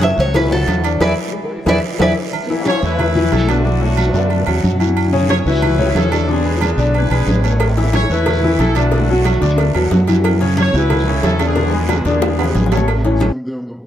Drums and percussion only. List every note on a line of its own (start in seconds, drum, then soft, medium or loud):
0.01 cowbell medium
0.01 high conga loud
0.01 low agogo medium
0.01 short guiro medium
0.18 high conga soft
0.18 short guiro medium
0.34 cowbell loud
0.34 high conga soft
0.34 low conga medium
0.34 low agogo loud
0.34 long guiro medium
0.51 high conga soft
0.51 low conga medium
0.67 cowbell medium
0.67 high conga medium
0.67 low agogo medium
0.67 short guiro medium
0.84 cowbell medium
0.84 high conga soft
0.84 low agogo loud
0.84 short guiro medium
1.00 cowbell loud
1.00 high conga medium
1.00 high timbale loud
1.00 long guiro loud
1.66 cowbell loud
1.66 high conga medium
1.66 high timbale medium
1.66 long guiro loud
1.99 cowbell loud
1.99 high conga loud
1.99 high timbale loud
1.99 long guiro medium
2.33 high conga soft
2.33 low agogo loud
2.49 high conga soft
2.66 high conga medium
2.66 low agogo medium
2.66 short guiro medium
2.82 high conga soft
2.82 short guiro medium
2.99 high conga soft
2.99 low conga medium
2.99 low agogo loud
2.99 long guiro medium
3.15 high conga soft
3.15 low conga medium
3.32 high conga medium
3.32 low timbale medium
3.32 low agogo medium
3.32 short guiro medium
3.48 high conga soft
3.48 low agogo loud
3.48 short guiro medium
3.65 high conga soft
3.65 long guiro medium
3.81 high conga soft
3.97 high conga medium
3.97 low agogo loud
3.97 short guiro medium
4.14 high conga soft
4.14 short guiro medium
4.30 high conga soft
4.30 low agogo medium
4.30 long guiro medium
4.46 high conga soft
4.46 low agogo loud
4.63 high conga medium
4.63 short guiro medium
4.80 low agogo medium
4.80 short guiro medium
4.96 high conga soft
4.96 low agogo loud
4.96 long guiro medium
5.13 high conga soft
5.29 high conga medium
5.29 low agogo medium
5.29 short guiro medium
5.46 high conga soft
5.46 short guiro medium
5.62 high conga soft
5.62 low conga medium
5.62 low agogo loud
5.62 long guiro medium
5.78 high conga soft
5.78 low conga medium
5.95 high conga medium
5.95 low timbale medium
5.95 low agogo medium
5.95 short guiro medium
6.11 high conga soft
6.11 low agogo loud
6.11 short guiro medium
6.29 high conga soft
6.29 long guiro medium
6.45 high conga soft
6.61 high conga medium
6.61 low agogo loud
6.61 short guiro medium
6.78 high conga soft
6.78 short guiro medium
6.94 high conga soft
6.94 low agogo medium
6.94 long guiro medium
7.10 high conga soft
7.10 low agogo loud
7.27 high conga medium
7.27 short guiro medium
7.44 low agogo medium
7.44 short guiro medium
7.60 cowbell loud
7.60 high conga soft
7.60 low agogo loud
7.60 long guiro medium
7.77 cowbell medium
7.77 high conga soft
7.93 cowbell medium
7.93 high conga medium
7.93 low agogo medium
7.93 short guiro medium
8.10 high conga soft
8.10 short guiro medium
8.26 cowbell loud
8.26 high conga soft
8.26 low conga medium
8.26 low agogo loud
8.26 long guiro medium
8.43 high conga soft
8.43 low conga medium
8.59 cowbell medium
8.59 high conga medium
8.59 low agogo medium
8.59 short guiro medium
8.75 cowbell medium
8.75 high conga soft
8.75 low agogo loud
8.75 short guiro medium
8.91 cowbell loud
8.91 high conga soft
8.91 long guiro medium
9.09 high conga soft
9.25 cowbell medium
9.25 high conga medium
9.25 low agogo loud
9.25 short guiro medium
9.42 cowbell medium
9.42 high conga soft
9.42 short guiro medium
9.58 cowbell loud
9.58 high conga soft
9.58 low agogo medium
9.58 long guiro medium
9.75 high conga soft
9.75 low agogo loud
9.91 cowbell medium
9.91 high conga medium
9.91 low timbale medium
9.91 short guiro medium
10.07 cowbell medium
10.07 high conga medium
10.07 low agogo medium
10.07 short guiro medium
10.24 cowbell loud
10.24 high conga soft
10.24 low agogo loud
10.24 long guiro medium
10.40 cowbell medium
10.40 high conga soft
10.57 cowbell medium
10.57 high conga medium
10.57 low agogo medium
10.57 short guiro medium
10.74 high conga soft
10.74 short guiro medium
10.90 cowbell loud
10.90 high conga soft
10.90 low conga medium
10.90 low agogo loud
10.90 long guiro medium
11.07 high conga soft
11.23 cowbell medium
11.23 high conga medium
11.23 low timbale medium
11.23 low agogo medium
11.23 short guiro medium
11.39 cowbell medium
11.39 high conga soft
11.39 low agogo loud
11.39 short guiro medium
11.55 cowbell loud
11.55 high conga soft
11.55 long guiro medium
11.73 high conga soft
11.89 cowbell medium
11.89 high bongo loud
11.89 high conga medium
11.89 low agogo loud
11.89 short guiro medium
12.05 cowbell medium
12.05 high conga soft
12.05 short guiro medium
12.22 cowbell loud
12.22 high bongo loud
12.22 high conga soft
12.22 high timbale loud
12.22 low agogo medium
12.22 long guiro medium
12.38 high conga soft
12.38 high timbale loud
12.38 low agogo loud
12.44 low bongo medium
12.55 cowbell medium
12.55 high conga medium
12.55 low timbale medium
12.55 short guiro medium
12.66 low bongo medium
12.72 cowbell medium
12.72 low timbale medium
12.72 low agogo medium
12.72 short guiro medium
12.77 low bongo loud
12.88 cowbell loud
12.88 high conga soft
12.88 low agogo loud
13.04 cowbell medium
13.04 high conga soft
13.20 cowbell medium
13.20 high conga medium
13.20 low agogo medium